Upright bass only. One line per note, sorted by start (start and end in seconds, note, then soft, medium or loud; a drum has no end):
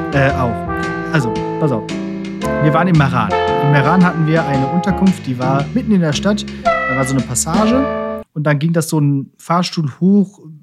0.00 0.10 F2 medium
0.12 0.28 E2 medium
0.29 0.79 F2 medium
0.82 1.32 A#1 medium
1.36 2.38 A1 medium
2.42 2.93 D2 medium
2.95 3.46 F2 medium
3.47 3.99 C2 medium
4.00 4.52 D2 medium
4.54 5.05 A#1 medium
5.06 5.58 G#1 medium
5.59 5.92 D#2 medium
5.95 muted upright bass stroke soft
6.12 6.64 C#2 medium
6.65 7.17 C2 medium
7.18 7.70 D2 medium
7.71 8.22 E2 medium